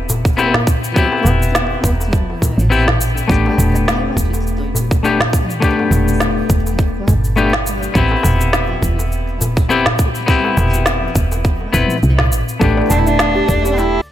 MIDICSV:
0, 0, Header, 1, 7, 480
1, 0, Start_track
1, 0, Key_signature, 0, "minor"
1, 0, Tempo, 582524
1, 794, Time_signature, 4, 2, 24, 8
1, 11552, End_track
2, 0, Start_track
2, 0, Title_t, "Steel tongue drum"
2, 0, Program_c, 0, 114
2, 10389, Note_on_c, 0, 69, 75
2, 10512, Note_off_c, 0, 69, 0
2, 10522, Note_on_c, 0, 74, 70
2, 10626, Note_off_c, 0, 74, 0
2, 10630, Note_on_c, 0, 81, 90
2, 10752, Note_off_c, 0, 81, 0
2, 10765, Note_on_c, 0, 76, 69
2, 10827, Note_off_c, 0, 76, 0
2, 11006, Note_on_c, 0, 67, 77
2, 11108, Note_off_c, 0, 67, 0
2, 11110, Note_on_c, 0, 69, 73
2, 11232, Note_off_c, 0, 69, 0
2, 11245, Note_on_c, 0, 67, 73
2, 11342, Note_off_c, 0, 67, 0
2, 11349, Note_on_c, 0, 79, 79
2, 11479, Note_off_c, 0, 79, 0
2, 11552, End_track
3, 0, Start_track
3, 0, Title_t, "Cello"
3, 0, Program_c, 1, 42
3, 10636, Note_on_c, 1, 62, 101
3, 10698, Note_on_c, 1, 64, 81
3, 10710, Note_off_c, 1, 62, 0
3, 10769, Note_on_c, 1, 62, 99
3, 10781, Note_off_c, 1, 64, 0
3, 11354, Note_on_c, 1, 64, 103
3, 11367, Note_off_c, 1, 62, 0
3, 11552, Note_off_c, 1, 64, 0
3, 11552, End_track
4, 0, Start_track
4, 0, Title_t, "Clean electric guitar"
4, 0, Program_c, 2, 27
4, 0, Note_on_c, 2, 59, 72
4, 0, Note_on_c, 2, 60, 63
4, 0, Note_on_c, 2, 64, 64
4, 0, Note_on_c, 2, 67, 79
4, 280, Note_off_c, 2, 59, 0
4, 285, Note_off_c, 2, 60, 0
4, 292, Note_off_c, 2, 64, 0
4, 297, Note_off_c, 2, 67, 0
4, 304, Note_on_c, 2, 59, 86
4, 311, Note_on_c, 2, 60, 74
4, 317, Note_on_c, 2, 64, 74
4, 322, Note_on_c, 2, 67, 93
4, 433, Note_off_c, 2, 59, 0
4, 436, Note_off_c, 2, 60, 0
4, 439, Note_off_c, 2, 64, 0
4, 442, Note_off_c, 2, 67, 0
4, 777, Note_on_c, 2, 59, 68
4, 787, Note_on_c, 2, 60, 64
4, 799, Note_on_c, 2, 64, 66
4, 809, Note_on_c, 2, 67, 76
4, 2200, Note_off_c, 2, 59, 0
4, 2205, Note_off_c, 2, 60, 0
4, 2211, Note_off_c, 2, 64, 0
4, 2216, Note_off_c, 2, 67, 0
4, 2225, Note_on_c, 2, 60, 76
4, 2227, Note_on_c, 2, 59, 76
4, 2237, Note_on_c, 2, 64, 70
4, 2238, Note_on_c, 2, 67, 88
4, 2353, Note_off_c, 2, 59, 0
4, 2354, Note_off_c, 2, 60, 0
4, 2358, Note_off_c, 2, 64, 0
4, 2360, Note_off_c, 2, 67, 0
4, 2700, Note_on_c, 2, 57, 71
4, 2709, Note_on_c, 2, 59, 64
4, 2719, Note_on_c, 2, 62, 62
4, 2733, Note_on_c, 2, 67, 78
4, 4121, Note_off_c, 2, 57, 0
4, 4126, Note_off_c, 2, 59, 0
4, 4131, Note_off_c, 2, 62, 0
4, 4138, Note_off_c, 2, 67, 0
4, 4145, Note_on_c, 2, 57, 78
4, 4155, Note_on_c, 2, 59, 65
4, 4155, Note_on_c, 2, 62, 70
4, 4161, Note_on_c, 2, 67, 96
4, 4273, Note_off_c, 2, 57, 0
4, 4277, Note_off_c, 2, 59, 0
4, 4279, Note_off_c, 2, 62, 0
4, 4281, Note_off_c, 2, 67, 0
4, 4617, Note_on_c, 2, 57, 68
4, 4626, Note_on_c, 2, 59, 63
4, 4638, Note_on_c, 2, 62, 64
4, 4650, Note_on_c, 2, 67, 76
4, 6040, Note_off_c, 2, 57, 0
4, 6044, Note_off_c, 2, 59, 0
4, 6051, Note_off_c, 2, 62, 0
4, 6056, Note_off_c, 2, 67, 0
4, 6066, Note_on_c, 2, 57, 87
4, 6070, Note_on_c, 2, 59, 80
4, 6077, Note_on_c, 2, 62, 74
4, 6082, Note_on_c, 2, 67, 91
4, 6194, Note_off_c, 2, 57, 0
4, 6195, Note_off_c, 2, 59, 0
4, 6199, Note_off_c, 2, 62, 0
4, 6202, Note_off_c, 2, 67, 0
4, 6541, Note_on_c, 2, 59, 71
4, 6552, Note_on_c, 2, 60, 64
4, 6564, Note_on_c, 2, 64, 65
4, 6574, Note_on_c, 2, 67, 77
4, 7962, Note_off_c, 2, 59, 0
4, 7967, Note_off_c, 2, 60, 0
4, 7973, Note_off_c, 2, 64, 0
4, 7979, Note_off_c, 2, 67, 0
4, 7987, Note_on_c, 2, 59, 87
4, 7991, Note_on_c, 2, 60, 78
4, 7995, Note_on_c, 2, 64, 77
4, 8002, Note_on_c, 2, 67, 92
4, 8114, Note_off_c, 2, 59, 0
4, 8116, Note_off_c, 2, 60, 0
4, 8118, Note_off_c, 2, 64, 0
4, 8122, Note_off_c, 2, 67, 0
4, 8457, Note_on_c, 2, 59, 75
4, 8467, Note_on_c, 2, 60, 64
4, 8478, Note_on_c, 2, 64, 64
4, 8489, Note_on_c, 2, 67, 73
4, 9644, Note_off_c, 2, 59, 0
4, 9649, Note_off_c, 2, 60, 0
4, 9654, Note_off_c, 2, 64, 0
4, 9660, Note_off_c, 2, 67, 0
4, 9662, Note_on_c, 2, 59, 76
4, 9666, Note_on_c, 2, 60, 74
4, 9674, Note_on_c, 2, 64, 71
4, 9677, Note_on_c, 2, 71, 82
4, 9853, Note_off_c, 2, 59, 0
4, 9855, Note_off_c, 2, 60, 0
4, 9859, Note_off_c, 2, 64, 0
4, 9860, Note_off_c, 2, 71, 0
4, 10379, Note_on_c, 2, 57, 70
4, 10389, Note_on_c, 2, 59, 63
4, 10401, Note_on_c, 2, 62, 65
4, 10413, Note_on_c, 2, 67, 76
4, 11552, Note_off_c, 2, 57, 0
4, 11552, Note_off_c, 2, 59, 0
4, 11552, Note_off_c, 2, 62, 0
4, 11552, Note_off_c, 2, 67, 0
4, 11552, End_track
5, 0, Start_track
5, 0, Title_t, "FM bass"
5, 0, Program_c, 3, 39
5, 0, Note_on_c, 3, 28, 82
5, 493, Note_off_c, 3, 28, 0
5, 1029, Note_on_c, 3, 28, 77
5, 1451, Note_off_c, 3, 28, 0
5, 1514, Note_on_c, 3, 28, 83
5, 1934, Note_off_c, 3, 28, 0
5, 2124, Note_on_c, 3, 33, 86
5, 2652, Note_off_c, 3, 33, 0
5, 2715, Note_on_c, 3, 33, 95
5, 2879, Note_off_c, 3, 33, 0
5, 2952, Note_on_c, 3, 28, 83
5, 3373, Note_off_c, 3, 28, 0
5, 3433, Note_on_c, 3, 28, 82
5, 4333, Note_off_c, 3, 28, 0
5, 4869, Note_on_c, 3, 28, 81
5, 5291, Note_off_c, 3, 28, 0
5, 5352, Note_on_c, 3, 28, 79
5, 5773, Note_off_c, 3, 28, 0
5, 5832, Note_on_c, 3, 31, 89
5, 6493, Note_off_c, 3, 31, 0
5, 6553, Note_on_c, 3, 33, 92
5, 6718, Note_off_c, 3, 33, 0
5, 6793, Note_on_c, 3, 28, 82
5, 7214, Note_off_c, 3, 28, 0
5, 7271, Note_on_c, 3, 28, 83
5, 8172, Note_off_c, 3, 28, 0
5, 8713, Note_on_c, 3, 28, 80
5, 9133, Note_off_c, 3, 28, 0
5, 9191, Note_on_c, 3, 28, 84
5, 9612, Note_off_c, 3, 28, 0
5, 9674, Note_on_c, 3, 28, 80
5, 9760, Note_off_c, 3, 28, 0
5, 9913, Note_on_c, 3, 36, 94
5, 10154, Note_on_c, 3, 33, 89
5, 10167, Note_off_c, 3, 36, 0
5, 10241, Note_off_c, 3, 33, 0
5, 10393, Note_on_c, 3, 33, 91
5, 10558, Note_off_c, 3, 33, 0
5, 10633, Note_on_c, 3, 28, 78
5, 11053, Note_off_c, 3, 28, 0
5, 11113, Note_on_c, 3, 28, 83
5, 11552, Note_off_c, 3, 28, 0
5, 11552, End_track
6, 0, Start_track
6, 0, Title_t, "Darbuka"
6, 80, Note_on_c, 9, 64, 85
6, 162, Note_off_c, 9, 64, 0
6, 211, Note_on_c, 9, 62, 32
6, 294, Note_off_c, 9, 62, 0
6, 312, Note_on_c, 9, 63, 64
6, 395, Note_off_c, 9, 63, 0
6, 446, Note_on_c, 9, 64, 91
6, 529, Note_off_c, 9, 64, 0
6, 925, Note_on_c, 9, 63, 58
6, 1007, Note_off_c, 9, 63, 0
6, 1033, Note_on_c, 9, 64, 83
6, 1040, Note_on_c, 9, 63, 72
6, 1115, Note_off_c, 9, 64, 0
6, 1122, Note_off_c, 9, 63, 0
6, 1651, Note_on_c, 9, 62, 46
6, 1734, Note_off_c, 9, 62, 0
6, 1895, Note_on_c, 9, 63, 31
6, 1978, Note_off_c, 9, 63, 0
6, 1993, Note_on_c, 9, 64, 86
6, 2076, Note_off_c, 9, 64, 0
6, 2374, Note_on_c, 9, 64, 75
6, 2456, Note_off_c, 9, 64, 0
6, 2853, Note_on_c, 9, 63, 54
6, 2936, Note_off_c, 9, 63, 0
6, 2951, Note_on_c, 9, 64, 85
6, 2952, Note_on_c, 9, 63, 65
6, 3034, Note_off_c, 9, 63, 0
6, 3034, Note_off_c, 9, 64, 0
6, 3573, Note_on_c, 9, 62, 51
6, 3655, Note_off_c, 9, 62, 0
6, 3912, Note_on_c, 9, 64, 84
6, 3995, Note_off_c, 9, 64, 0
6, 4053, Note_on_c, 9, 62, 34
6, 4136, Note_off_c, 9, 62, 0
6, 4162, Note_on_c, 9, 63, 55
6, 4244, Note_off_c, 9, 63, 0
6, 4285, Note_on_c, 9, 64, 87
6, 4367, Note_off_c, 9, 64, 0
6, 4773, Note_on_c, 9, 63, 50
6, 4856, Note_off_c, 9, 63, 0
6, 4872, Note_on_c, 9, 63, 66
6, 4872, Note_on_c, 9, 64, 79
6, 4954, Note_off_c, 9, 63, 0
6, 4955, Note_off_c, 9, 64, 0
6, 5493, Note_on_c, 9, 62, 46
6, 5576, Note_off_c, 9, 62, 0
6, 5840, Note_on_c, 9, 64, 77
6, 5923, Note_off_c, 9, 64, 0
6, 6686, Note_on_c, 9, 63, 57
6, 6768, Note_off_c, 9, 63, 0
6, 6783, Note_on_c, 9, 63, 71
6, 6789, Note_on_c, 9, 64, 73
6, 6865, Note_off_c, 9, 63, 0
6, 6872, Note_off_c, 9, 64, 0
6, 7407, Note_on_c, 9, 62, 49
6, 7490, Note_off_c, 9, 62, 0
6, 7755, Note_on_c, 9, 64, 79
6, 7838, Note_off_c, 9, 64, 0
6, 7889, Note_on_c, 9, 62, 35
6, 7971, Note_off_c, 9, 62, 0
6, 7985, Note_on_c, 9, 63, 63
6, 8068, Note_off_c, 9, 63, 0
6, 8126, Note_on_c, 9, 64, 80
6, 8209, Note_off_c, 9, 64, 0
6, 8605, Note_on_c, 9, 63, 59
6, 8688, Note_off_c, 9, 63, 0
6, 8712, Note_on_c, 9, 63, 71
6, 8713, Note_on_c, 9, 64, 70
6, 8794, Note_off_c, 9, 63, 0
6, 8796, Note_off_c, 9, 64, 0
6, 8955, Note_on_c, 9, 62, 37
6, 9037, Note_off_c, 9, 62, 0
6, 9326, Note_on_c, 9, 62, 55
6, 9408, Note_off_c, 9, 62, 0
6, 9566, Note_on_c, 9, 63, 31
6, 9648, Note_off_c, 9, 63, 0
6, 9676, Note_on_c, 9, 64, 76
6, 9759, Note_off_c, 9, 64, 0
6, 10049, Note_on_c, 9, 64, 74
6, 10132, Note_off_c, 9, 64, 0
6, 10526, Note_on_c, 9, 63, 60
6, 10609, Note_off_c, 9, 63, 0
6, 10634, Note_on_c, 9, 64, 73
6, 10637, Note_on_c, 9, 63, 87
6, 10716, Note_off_c, 9, 64, 0
6, 10719, Note_off_c, 9, 63, 0
6, 11250, Note_on_c, 9, 62, 51
6, 11333, Note_off_c, 9, 62, 0
6, 11552, End_track
7, 0, Start_track
7, 0, Title_t, "Drums"
7, 76, Note_on_c, 9, 82, 75
7, 159, Note_off_c, 9, 82, 0
7, 206, Note_on_c, 9, 36, 103
7, 213, Note_on_c, 9, 82, 39
7, 289, Note_off_c, 9, 36, 0
7, 295, Note_off_c, 9, 82, 0
7, 317, Note_on_c, 9, 82, 33
7, 400, Note_off_c, 9, 82, 0
7, 447, Note_on_c, 9, 38, 69
7, 530, Note_off_c, 9, 38, 0
7, 553, Note_on_c, 9, 36, 116
7, 557, Note_on_c, 9, 82, 70
7, 635, Note_off_c, 9, 36, 0
7, 639, Note_off_c, 9, 82, 0
7, 692, Note_on_c, 9, 82, 43
7, 774, Note_off_c, 9, 82, 0
7, 793, Note_on_c, 9, 36, 104
7, 798, Note_on_c, 9, 82, 36
7, 875, Note_off_c, 9, 36, 0
7, 881, Note_off_c, 9, 82, 0
7, 1038, Note_on_c, 9, 82, 75
7, 1120, Note_off_c, 9, 82, 0
7, 1173, Note_on_c, 9, 82, 43
7, 1256, Note_off_c, 9, 82, 0
7, 1277, Note_on_c, 9, 38, 78
7, 1281, Note_on_c, 9, 82, 33
7, 1359, Note_off_c, 9, 38, 0
7, 1363, Note_off_c, 9, 82, 0
7, 1514, Note_on_c, 9, 36, 101
7, 1521, Note_on_c, 9, 82, 77
7, 1596, Note_off_c, 9, 36, 0
7, 1603, Note_off_c, 9, 82, 0
7, 1654, Note_on_c, 9, 82, 45
7, 1736, Note_off_c, 9, 82, 0
7, 1754, Note_on_c, 9, 36, 94
7, 1762, Note_on_c, 9, 82, 33
7, 1836, Note_off_c, 9, 36, 0
7, 1844, Note_off_c, 9, 82, 0
7, 1994, Note_on_c, 9, 36, 58
7, 2001, Note_on_c, 9, 82, 69
7, 2076, Note_off_c, 9, 36, 0
7, 2083, Note_off_c, 9, 82, 0
7, 2136, Note_on_c, 9, 82, 40
7, 2218, Note_off_c, 9, 82, 0
7, 2240, Note_on_c, 9, 82, 32
7, 2323, Note_off_c, 9, 82, 0
7, 2371, Note_on_c, 9, 38, 65
7, 2454, Note_off_c, 9, 38, 0
7, 2479, Note_on_c, 9, 82, 78
7, 2561, Note_off_c, 9, 82, 0
7, 2615, Note_on_c, 9, 82, 41
7, 2698, Note_off_c, 9, 82, 0
7, 2715, Note_on_c, 9, 36, 104
7, 2722, Note_on_c, 9, 82, 34
7, 2797, Note_off_c, 9, 36, 0
7, 2805, Note_off_c, 9, 82, 0
7, 2960, Note_on_c, 9, 82, 76
7, 3042, Note_off_c, 9, 82, 0
7, 3094, Note_on_c, 9, 82, 42
7, 3176, Note_off_c, 9, 82, 0
7, 3197, Note_on_c, 9, 38, 80
7, 3201, Note_on_c, 9, 82, 33
7, 3280, Note_off_c, 9, 38, 0
7, 3284, Note_off_c, 9, 82, 0
7, 3434, Note_on_c, 9, 36, 55
7, 3440, Note_on_c, 9, 82, 75
7, 3517, Note_off_c, 9, 36, 0
7, 3523, Note_off_c, 9, 82, 0
7, 3574, Note_on_c, 9, 82, 44
7, 3656, Note_off_c, 9, 82, 0
7, 3684, Note_on_c, 9, 82, 30
7, 3766, Note_off_c, 9, 82, 0
7, 3921, Note_on_c, 9, 82, 67
7, 4003, Note_off_c, 9, 82, 0
7, 4047, Note_on_c, 9, 36, 102
7, 4052, Note_on_c, 9, 82, 37
7, 4130, Note_off_c, 9, 36, 0
7, 4134, Note_off_c, 9, 82, 0
7, 4158, Note_on_c, 9, 82, 32
7, 4241, Note_off_c, 9, 82, 0
7, 4289, Note_on_c, 9, 38, 73
7, 4372, Note_off_c, 9, 38, 0
7, 4394, Note_on_c, 9, 36, 111
7, 4400, Note_on_c, 9, 82, 69
7, 4476, Note_off_c, 9, 36, 0
7, 4482, Note_off_c, 9, 82, 0
7, 4533, Note_on_c, 9, 82, 41
7, 4616, Note_off_c, 9, 82, 0
7, 4634, Note_on_c, 9, 36, 98
7, 4638, Note_on_c, 9, 82, 34
7, 4716, Note_off_c, 9, 36, 0
7, 4721, Note_off_c, 9, 82, 0
7, 4878, Note_on_c, 9, 82, 75
7, 4960, Note_off_c, 9, 82, 0
7, 5011, Note_on_c, 9, 82, 41
7, 5094, Note_off_c, 9, 82, 0
7, 5112, Note_on_c, 9, 38, 73
7, 5116, Note_on_c, 9, 82, 32
7, 5195, Note_off_c, 9, 38, 0
7, 5199, Note_off_c, 9, 82, 0
7, 5353, Note_on_c, 9, 36, 96
7, 5355, Note_on_c, 9, 82, 70
7, 5436, Note_off_c, 9, 36, 0
7, 5437, Note_off_c, 9, 82, 0
7, 5491, Note_on_c, 9, 82, 40
7, 5573, Note_off_c, 9, 82, 0
7, 5593, Note_on_c, 9, 36, 93
7, 5594, Note_on_c, 9, 82, 30
7, 5675, Note_off_c, 9, 36, 0
7, 5676, Note_off_c, 9, 82, 0
7, 5832, Note_on_c, 9, 36, 60
7, 5835, Note_on_c, 9, 82, 65
7, 5914, Note_off_c, 9, 36, 0
7, 5918, Note_off_c, 9, 82, 0
7, 5968, Note_on_c, 9, 82, 38
7, 6051, Note_off_c, 9, 82, 0
7, 6074, Note_on_c, 9, 82, 28
7, 6157, Note_off_c, 9, 82, 0
7, 6207, Note_on_c, 9, 38, 64
7, 6289, Note_off_c, 9, 38, 0
7, 6316, Note_on_c, 9, 82, 65
7, 6399, Note_off_c, 9, 82, 0
7, 6450, Note_on_c, 9, 82, 38
7, 6532, Note_off_c, 9, 82, 0
7, 6552, Note_on_c, 9, 36, 93
7, 6556, Note_on_c, 9, 82, 33
7, 6635, Note_off_c, 9, 36, 0
7, 6638, Note_off_c, 9, 82, 0
7, 6796, Note_on_c, 9, 82, 69
7, 6878, Note_off_c, 9, 82, 0
7, 6928, Note_on_c, 9, 82, 41
7, 7011, Note_off_c, 9, 82, 0
7, 7030, Note_on_c, 9, 38, 80
7, 7034, Note_on_c, 9, 82, 33
7, 7112, Note_off_c, 9, 38, 0
7, 7116, Note_off_c, 9, 82, 0
7, 7272, Note_on_c, 9, 36, 52
7, 7275, Note_on_c, 9, 82, 74
7, 7354, Note_off_c, 9, 36, 0
7, 7357, Note_off_c, 9, 82, 0
7, 7411, Note_on_c, 9, 82, 41
7, 7494, Note_off_c, 9, 82, 0
7, 7516, Note_on_c, 9, 82, 30
7, 7598, Note_off_c, 9, 82, 0
7, 7756, Note_on_c, 9, 82, 67
7, 7838, Note_off_c, 9, 82, 0
7, 7885, Note_on_c, 9, 36, 93
7, 7889, Note_on_c, 9, 82, 39
7, 7967, Note_off_c, 9, 36, 0
7, 7971, Note_off_c, 9, 82, 0
7, 7994, Note_on_c, 9, 82, 31
7, 8077, Note_off_c, 9, 82, 0
7, 8124, Note_on_c, 9, 38, 70
7, 8206, Note_off_c, 9, 38, 0
7, 8231, Note_on_c, 9, 36, 100
7, 8231, Note_on_c, 9, 82, 68
7, 8314, Note_off_c, 9, 36, 0
7, 8314, Note_off_c, 9, 82, 0
7, 8364, Note_on_c, 9, 82, 41
7, 8446, Note_off_c, 9, 82, 0
7, 8471, Note_on_c, 9, 36, 105
7, 8474, Note_on_c, 9, 82, 33
7, 8554, Note_off_c, 9, 36, 0
7, 8556, Note_off_c, 9, 82, 0
7, 8712, Note_on_c, 9, 82, 72
7, 8795, Note_off_c, 9, 82, 0
7, 8846, Note_on_c, 9, 82, 44
7, 8928, Note_off_c, 9, 82, 0
7, 8946, Note_on_c, 9, 38, 75
7, 8950, Note_on_c, 9, 82, 33
7, 9029, Note_off_c, 9, 38, 0
7, 9033, Note_off_c, 9, 82, 0
7, 9192, Note_on_c, 9, 36, 90
7, 9192, Note_on_c, 9, 82, 68
7, 9274, Note_off_c, 9, 36, 0
7, 9275, Note_off_c, 9, 82, 0
7, 9325, Note_on_c, 9, 82, 44
7, 9408, Note_off_c, 9, 82, 0
7, 9432, Note_on_c, 9, 36, 89
7, 9432, Note_on_c, 9, 82, 29
7, 9514, Note_off_c, 9, 82, 0
7, 9515, Note_off_c, 9, 36, 0
7, 9672, Note_on_c, 9, 36, 53
7, 9673, Note_on_c, 9, 82, 66
7, 9755, Note_off_c, 9, 36, 0
7, 9755, Note_off_c, 9, 82, 0
7, 9805, Note_on_c, 9, 82, 39
7, 9888, Note_off_c, 9, 82, 0
7, 9913, Note_on_c, 9, 82, 30
7, 9995, Note_off_c, 9, 82, 0
7, 10041, Note_on_c, 9, 38, 72
7, 10123, Note_off_c, 9, 38, 0
7, 10153, Note_on_c, 9, 82, 69
7, 10235, Note_off_c, 9, 82, 0
7, 10288, Note_on_c, 9, 82, 41
7, 10370, Note_off_c, 9, 82, 0
7, 10393, Note_on_c, 9, 36, 103
7, 10393, Note_on_c, 9, 82, 34
7, 10475, Note_off_c, 9, 36, 0
7, 10476, Note_off_c, 9, 82, 0
7, 10631, Note_on_c, 9, 82, 74
7, 10714, Note_off_c, 9, 82, 0
7, 10767, Note_on_c, 9, 82, 41
7, 10850, Note_off_c, 9, 82, 0
7, 10870, Note_on_c, 9, 38, 85
7, 10874, Note_on_c, 9, 82, 33
7, 10952, Note_off_c, 9, 38, 0
7, 10956, Note_off_c, 9, 82, 0
7, 11112, Note_on_c, 9, 36, 61
7, 11114, Note_on_c, 9, 82, 75
7, 11195, Note_off_c, 9, 36, 0
7, 11197, Note_off_c, 9, 82, 0
7, 11249, Note_on_c, 9, 82, 43
7, 11332, Note_off_c, 9, 82, 0
7, 11356, Note_on_c, 9, 82, 30
7, 11438, Note_off_c, 9, 82, 0
7, 11552, End_track
0, 0, End_of_file